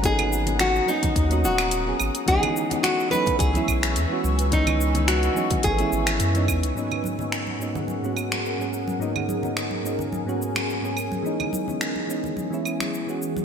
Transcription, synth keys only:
X:1
M:4/4
L:1/16
Q:"Swing 16ths" 1/4=107
K:G#m
V:1 name="Synth keys"
[F,A,B,CD]3 [F,A,B,CD]3 [F,A,B,CD]3 [F,A,B,CF]4 [F,A,B,CG]3 | [E,G,B,CD]3 [E,G,B,CD]3 [E,G,B,CD]3 [E,G,B,CE]4 [E,G,B,CF]3 | [E,G,B,CD]3 [E,G,B,CD]3 [E,G,B,CD]3 [E,G,B,CE]4 [E,G,B,CD]3 | [G,,F,A,B,CD]3 [G,,F,A,B,CD]3 [G,,F,A,B,CD]3 [G,,F,A,B,CF]4 [G,,F,A,B,CG]3 |
[G,,F,A,B,CD]3 [G,,F,A,B,CD]3 [G,,F,A,B,CD]3 [G,,F,A,B,CF]4 [G,,F,A,B,CG]3 | [E,G,B,CD]3 [E,G,B,CD]3 [E,G,B,CD]3 [E,G,B,CE]4 [E,G,B,CF]3 |]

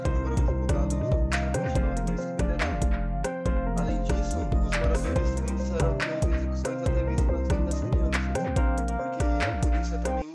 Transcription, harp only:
X:1
M:4/4
L:1/16
Q:1/4=141
K:Cm
V:1 name="Harp"
[C,G,Ec]2 z [C,G,Ec]2 z [C,E,G,c]4- [C,E,G,c] z4 z | [F,FAc]2 z [F,FAc]2 z [F,FAc]4- [F,FAc] z4 z | [F,FAc]2 z [F,FAc]2 z [F,FAc]4- [F,FAc] z4 z | [C,G,Ec]2 z [C,G,Ec]2 z [C,E,G,c]4- [C,E,G,c] z4 z |
[C,G,Ec]2 z [C,G,Ec]2 z [C,E,G,c]4- [C,E,G,c] z4 z | [B,Bdf]2 z [B,Bdf]2 z [B,Bdf]4- [B,Bdf] z4 z |]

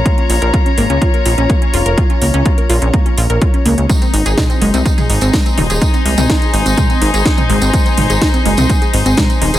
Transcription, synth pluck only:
X:1
M:4/4
L:1/16
Q:1/4=125
K:Abmix
V:1 name="Synth pluck"
B, D F B F D B, D F B F D B, D F B | F D B, D F B F D B, D F B F D B, D | A, C E A E C A, C E A E C A, C E A | E C A, C E A E C A, C E A E C A, C |
A, C E A E C A, C E A E C A, C E A |]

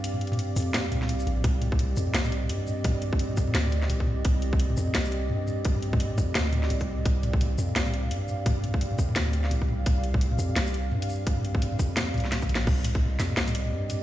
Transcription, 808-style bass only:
X:1
M:4/4
L:1/8
Q:"Swing 16ths" 1/4=171
K:Cm
V:1 name="808-style bass" clef=bass
G,,3 F,,2 C,,2 B,,, | C,,3 F,, C,,2 G,,2- | G,,3 F,, D,,2 C,,2 | C,,3 F,, C,,2 G,,2- |
G,,3 F,, D,,2 C,,2 | C,,3 F,, C,,2 G,,2- | G,,3 F,, D,,2 C,,2 | C,,3 F,, C,,2 G,,2- |
G,,3 F,,2 C,,2 B,,, | C,,3 F,, C,,2 G,,2 |]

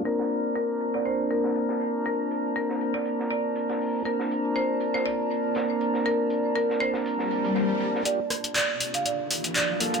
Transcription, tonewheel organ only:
X:1
M:4/4
L:1/16
Q:"Swing 16ths" 1/4=120
K:Bb
V:1 name="Tonewheel organ"
[B,CDB]16- | [B,CDB]16 | [B,CDB]16- | [B,CDB]16 |
[B,DFG] z12 z [B,DFA]2 |]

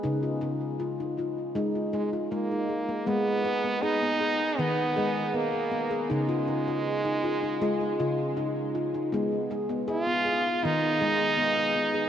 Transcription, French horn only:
X:1
M:4/4
L:1/8
Q:1/4=79
K:none
V:1 name="French horn"
z4 z _A, _B,2 | _C2 _E2 C2 _B,2 | _A,6- A, z | z2 F2 _E4 |]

